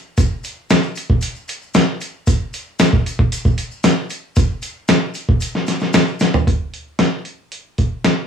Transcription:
0.17 kick loud
0.17 closed hi-hat medium
0.17 maracas medium
0.43 closed hi-hat medium
0.43 maracas medium
0.70 snare loud
0.70 closed hi-hat medium
0.70 maracas medium
0.83 maracas soft
0.95 closed hi-hat medium
0.95 maracas medium
1.10 kick medium
1.21 closed hi-hat medium
1.21 maracas medium
1.35 maracas soft
1.48 closed hi-hat medium
1.48 maracas medium
1.62 maracas soft
1.74 snare loud
1.74 closed hi-hat medium
1.74 maracas medium
2.01 closed hi-hat medium
2.01 maracas medium
2.27 kick medium
2.27 closed hi-hat medium
2.27 maracas medium
2.53 closed hi-hat medium
2.53 maracas medium
2.79 snare loud
2.79 closed hi-hat medium
2.79 maracas loud
2.93 kick medium
3.06 closed hi-hat medium
3.06 maracas medium
3.19 kick medium
3.32 closed hi-hat medium
3.32 maracas loud
3.45 kick medium
3.45 maracas soft
3.58 closed hi-hat medium
3.58 maracas medium
3.71 maracas soft
3.83 snare loud
3.83 closed hi-hat medium
3.83 maracas medium
4.10 closed hi-hat medium
4.10 maracas medium
4.36 kick loud
4.36 closed hi-hat medium
4.36 maracas medium
4.62 closed hi-hat medium
4.62 maracas medium
4.88 snare loud
4.88 closed hi-hat medium
4.88 maracas medium
5.14 closed hi-hat medium
5.14 maracas medium
5.29 kick medium
5.40 closed hi-hat medium
5.40 maracas medium
5.55 snare soft
5.67 snare soft
5.67 closed hi-hat medium
5.67 maracas medium
5.80 snare soft
5.80 maracas soft
5.93 snare loud
5.93 closed hi-hat medium
5.93 maracas medium
6.07 maracas soft
6.19 snare medium
6.19 closed hi-hat medium
6.19 maracas medium
6.33 floor tom medium
6.33 maracas soft
6.47 kick medium
6.47 closed hi-hat medium
6.74 closed hi-hat medium
6.99 snare medium
6.99 closed hi-hat medium
7.25 closed hi-hat soft
7.52 closed hi-hat medium
7.78 kick medium
7.78 closed hi-hat medium
8.04 snare medium
8.04 closed hi-hat medium

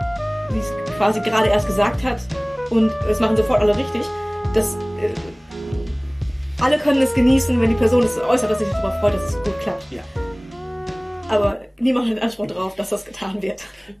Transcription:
0.00 0.12 A#1 medium
0.00 0.17 F5 loud
0.00 kick loud
0.00 ride soft
0.16 0.84 G#1 medium
0.16 0.50 D#5 loud
0.16 ride medium
0.49 1.52 F#3 medium
0.49 0.59 A#3 soft
0.49 1.53 D#4 medium
0.49 1.53 G#4 medium
0.49 0.56 C5 medium
0.49 kick medium
0.49 ride medium
0.55 1.56 B3 medium
0.55 0.92 C#5 loud
0.71 ride soft
0.86 1.55 A#1 loud
0.86 snare loud
0.86 hi-hat pedal medium
0.86 ride medium
0.90 1.12 D#5 loud
1.10 snare soft
1.14 1.39 F5 medium
1.23 ride medium
1.38 1.60 D#5 medium
1.45 kick loud
1.45 ride soft
1.58 2.26 B1 loud
1.58 2.03 F#3 medium
1.58 2.03 B3 medium
1.58 2.03 D4 medium
1.58 2.04 A4 medium
1.58 1.94 D5 medium
1.58 kick loud
1.58 ride medium
1.94 kick medium
1.94 ride medium
2.30 2.98 D2 loud
2.30 snare loud
2.30 hi-hat pedal medium
2.30 ride medium
2.34 2.54 C#5 medium
2.57 2.67 B4 loud
2.66 ride medium
2.81 3.31 D5 loud
2.89 ride soft
3.01 3.69 E2 loud
3.01 kick medium
3.01 ride medium
3.29 3.54 C#5 loud
3.36 3.64 F#3 medium
3.36 3.64 D4 medium
3.36 3.65 E4 medium
3.36 3.65 G#4 medium
3.36 kick medium
3.36 ride medium
3.52 5.29 G#4 medium
3.57 kick loud
3.57 ride soft
3.73 4.41 F2 medium
3.73 snare loud
3.73 hi-hat pedal medium
3.73 ride medium
3.96 snare soft
4.09 ride medium
4.33 ride soft
4.43 5.12 F#2 loud
4.43 4.97 F#3 medium
4.43 4.97 A#3 medium
4.43 4.97 F4 medium
4.43 4.98 G#4 medium
4.43 kick loud
4.43 ride medium
4.80 ride medium
5.15 5.84 D#2 medium
5.15 snare loud
5.15 hi-hat pedal medium
5.15 ride medium
5.50 5.78 F#3 medium
5.50 5.78 A#3 medium
5.50 5.78 F4 medium
5.50 5.79 G#4 loud
5.50 ride medium
5.72 kick loud
5.72 ride soft
5.87 6.55 C#2 loud
5.87 ride medium
6.22 kick medium
6.22 ride medium
6.43 ride soft
6.58 7.26 E2 loud
6.58 snare loud
6.58 hi-hat pedal medium
6.58 ride medium
6.81 snare soft
6.94 7.54 A#4 medium
6.94 ride medium
7.16 kick loud
7.16 ride soft
7.29 7.98 F2 loud
7.29 kick loud
7.29 ride medium
7.53 7.68 B4 medium
7.64 7.92 F3 medium
7.64 7.92 B3 medium
7.64 7.93 D#4 medium
7.64 7.93 G#4 medium
7.64 8.01 G#4 medium
7.64 kick loud
7.64 snare soft
7.64 ride medium
7.86 ride medium
8.01 8.70 D#2 loud
8.01 8.39 B4 loud
8.01 snare loud
8.01 hi-hat pedal medium
8.01 ride medium
8.37 8.61 D#5 loud
8.37 ride medium
8.59 8.73 C#5 medium
8.59 ride soft
8.72 9.40 E2 loud
8.72 9.11 E5 loud
8.72 kick medium
8.72 ride medium
9.07 9.35 F#3 medium
9.07 9.35 D4 medium
9.07 9.35 E4 medium
9.07 9.36 G#4 medium
9.07 9.31 D5 loud
9.07 kick medium
9.07 ride medium
9.28 9.48 B4 loud
9.28 kick medium
9.28 ride soft
9.44 10.12 D2 medium
9.44 9.81 C#5 loud
9.44 snare loud
9.44 hi-hat pedal medium
9.44 ride medium
9.67 snare soft
9.81 ride medium
10.04 ride soft
10.14 10.83 D#2 medium
10.14 10.42 F3 medium
10.14 10.42 C#4 medium
10.14 10.43 D#4 medium
10.14 10.43 F#4 medium
10.14 10.32 A#4 medium
10.14 kick medium
10.14 ride medium
10.51 11.24 F#4 medium
10.51 ride soft
10.87 11.52 F2 medium
10.87 snare medium
10.87 hi-hat pedal soft
10.87 ride medium
11.21 11.52 C#4 medium
11.21 11.52 D#4 medium
11.21 11.23 F4 medium
11.21 11.36 F4 medium
11.21 11.31 F4 medium
11.21 ride medium
11.29 11.52 F#4 medium
11.37 11.46 F4 soft
11.44 11.52 D#4 medium
11.44 kick medium
11.44 ride soft

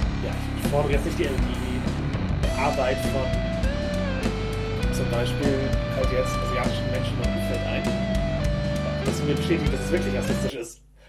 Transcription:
0.00 0.59 C#1 loud
0.00 0.62 C#2 medium
0.00 0.62 G#2 loud
0.00 0.63 C#3 loud
0.00 kick loud
0.33 open hi-hat medium
0.62 0.91 D1 medium
0.62 0.93 D2 medium
0.62 0.93 A2 loud
0.62 0.93 D3 loud
0.62 snare loud
0.62 open hi-hat medium
0.81 snare soft
0.93 1.35 D1 loud
0.93 1.38 D2 medium
0.93 1.38 A2 loud
0.93 1.38 D3 loud
0.93 kick loud
0.93 open hi-hat medium
1.24 open hi-hat medium
1.38 1.80 B0 loud
1.38 1.83 B1 loud
1.38 1.83 F#2 loud
1.38 1.83 B2 loud
1.38 kick loud
1.38 snare soft
1.54 open hi-hat medium
1.83 2.11 C#1 loud
1.83 2.13 C#2 medium
1.83 2.13 G#2 loud
1.83 2.13 C#3 loud
1.83 snare medium
1.99 high tom medium
2.13 2.28 B0 loud
2.13 2.28 B1 medium
2.13 2.28 F#2 loud
2.13 mid tom loud
2.28 2.43 G1 loud
2.28 2.42 G2 medium
2.28 2.43 D3 loud
2.28 floor tom loud
2.43 2.96 B0 medium
2.43 3.35 B1 medium
2.43 3.32 F#2 loud
2.43 3.32 B2 loud
2.43 3.63 E5 medium
2.43 kick loud
2.43 crash loud
2.61 snare soft
2.73 ride medium
3.03 3.30 D1 medium
3.03 snare loud
3.03 ride loud
3.32 3.60 A1 medium
3.32 4.83 B1 medium
3.32 4.83 F#2 medium
3.32 4.82 B2 medium
3.32 kick medium
3.32 ride medium
3.52 snare soft
3.63 3.90 D1 loud
3.63 4.11 D5 medium
3.63 kick loud
3.63 ride loud
3.81 snare soft
3.92 4.19 F#1 medium
3.92 ride medium
4.11 4.26 C5 medium
4.21 4.75 G1 loud
4.21 4.79 A4 medium
4.21 snare loud
4.21 ride loud
4.53 ride medium
4.80 5.36 B0 loud
4.80 5.73 B1 medium
4.80 5.39 B4 medium
4.80 kick loud
4.80 ride loud
4.86 5.73 F#2 loud
4.86 5.73 B2 loud
5.13 ride medium
5.42 5.70 D1 medium
5.42 6.00 D5 medium
5.42 snare loud
5.42 ride loud
5.73 6.00 A1 medium
5.73 7.24 F#2 medium
5.73 7.23 B2 medium
5.73 kick medium
5.73 ride medium
5.77 7.25 B1 medium
5.91 snare soft
6.01 6.31 D1 medium
6.01 6.61 D5 medium
6.01 kick loud
6.01 ride loud
6.33 6.60 F#1 medium
6.33 ride medium
6.62 7.17 G1 loud
6.62 7.06 D5 medium
6.62 snare loud
6.62 ride loud
6.95 ride medium
7.22 7.77 G1 loud
7.22 8.19 G2 medium
7.22 8.40 E5 medium
7.22 kick loud
7.22 ride loud
7.27 8.15 D3 loud
7.27 8.15 G3 loud
7.42 snare soft
7.54 ride medium
7.84 8.12 B1 medium
7.84 snare loud
7.84 ride loud
8.15 8.41 E1 medium
8.15 9.66 D3 medium
8.15 9.65 G3 medium
8.15 kick medium
8.15 ride loud
8.20 9.65 G2 medium
8.40 9.05 D5 loud
8.44 8.72 B1 medium
8.44 kick loud
8.44 ride loud
8.63 snare soft
8.75 9.02 D2 loud
8.75 ride medium
9.02 9.60 A4 loud
9.02 ride loud
9.06 9.59 E2 loud
9.06 snare loud
9.37 ride medium
9.64 10.19 G1 loud
9.64 10.50 G2 loud
9.64 10.27 B4 medium
9.64 kick loud
9.64 ride loud
9.68 10.50 D3 loud
9.68 10.50 G3 loud
9.97 ride medium
10.24 10.50 B1 medium
10.24 10.50 D5 medium
10.24 ride loud
10.30 snare loud

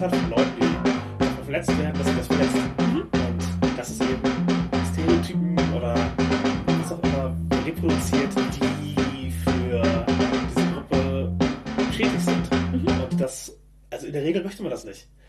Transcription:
0.00 0.21 A#1 medium
0.12 snare medium
0.23 kick medium
0.35 0.46 A#1 medium
0.35 snare medium
0.60 0.71 A#1 loud
0.60 snare medium
0.72 0.84 A#1 loud
0.72 kick medium
0.85 snare medium
0.96 1.18 G1 medium
1.20 1.65 C2 medium
1.20 kick medium
1.20 snare medium
1.68 1.91 F2 medium
1.68 kick medium
1.68 snare medium
1.93 2.15 F2 medium
1.93 snare soft
2.06 snare medium
2.17 kick medium
2.30 2.41 F2 medium
2.30 snare medium
2.41 2.75 C2 medium
2.41 snare medium
2.54 snare medium
2.65 kick medium
2.78 2.92 F3 medium
2.78 snare medium
2.90 3.02 D2 medium
3.13 3.59 F2 medium
3.13 kick medium
3.13 snare medium
3.39 snare soft
3.62 3.75 D3 medium
3.62 kick medium
3.62 snare medium
3.88 4.21 D2 medium
4.00 snare medium
4.12 kick medium
4.24 4.35 C2 medium
4.24 snare medium
4.37 4.59 F3 medium
4.48 snare medium
4.60 kick medium
4.73 5.06 F2 medium
4.73 snare medium
4.97 snare soft
5.08 5.21 F2 medium
5.08 kick medium
5.08 snare medium
5.34 5.56 F3 medium
5.57 5.80 E2 loud
5.57 kick medium
5.57 snare medium
5.81 6.04 E2 medium
5.95 snare medium
6.06 kick medium
6.18 6.29 E2 medium
6.18 snare medium
6.30 6.64 G2 medium
6.30 snare medium
6.44 snare medium
6.55 kick medium
6.67 6.80 E3 medium
6.67 snare medium
6.79 6.91 A#1 medium
7.03 7.48 E2 medium
7.03 kick medium
7.03 snare medium
7.51 7.64 G2 medium
7.51 kick medium
7.51 snare medium
7.77 8.11 F2 medium
7.89 snare medium
8.01 kick medium
8.12 8.23 D2 medium
8.12 snare medium
8.25 8.47 G3 medium
8.36 snare medium
8.49 kick medium
8.61 8.95 G2 medium
8.61 snare medium
8.97 9.10 G2 medium
8.97 kick medium
8.97 snare medium
9.22 9.44 E2 medium
9.47 9.69 F2 medium
9.47 kick medium
9.47 snare medium
9.71 9.93 F2 medium
9.83 snare medium
9.95 kick medium
10.07 10.19 F2 medium
10.07 snare medium
10.19 10.54 C2 medium
10.19 snare medium
10.32 snare medium
10.44 kick medium
10.56 10.70 F3 medium
10.56 snare medium
10.68 10.80 D2 medium
10.92 11.37 F2 medium
10.92 kick medium
10.92 snare medium
11.40 11.53 D3 medium
11.40 kick medium
11.40 snare medium
11.65 12.00 D2 medium
11.65 snare soft
11.78 snare medium
11.90 kick medium
12.03 12.14 C2 medium
12.03 snare medium
12.14 12.37 F3 medium
12.27 snare medium
12.39 kick medium
12.52 12.85 F2 medium
12.52 snare medium
12.87 12.99 F2 medium
12.87 kick medium
12.87 snare medium
13.11 13.23 F3 medium

